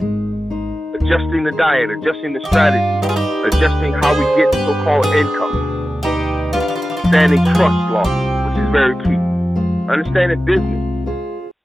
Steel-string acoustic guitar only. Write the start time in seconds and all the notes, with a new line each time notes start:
Already playing: D#4 C5
0.01 G#3
0.50 D#4 C5
1.01 D#3
1.51 D#4 G#4 C5
2.02 D#4 G#4 C5
2.52 G3
3.02 G4 B4 D5
3.53 D3
4.02 D4 D5 G5
4.53 B3
5.03 D4 B4 G5
5.53 B2
6.04 G4 B4 D5
6.54 D4 G4 B4
7.04 F3
7.54 G#3 F4 C5
8.05 C3
8.55 G#3 F4 C5
9.05 F3
9.56 G#3 F4 C5
10.05 C3
10.56 G#3 F4 C5
11.06 F4 G#4 C5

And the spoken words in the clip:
Adjusting the diet, adjusting the strategies, adjusting how we get so-called income. Standing trust law, which is very key. Understanding business.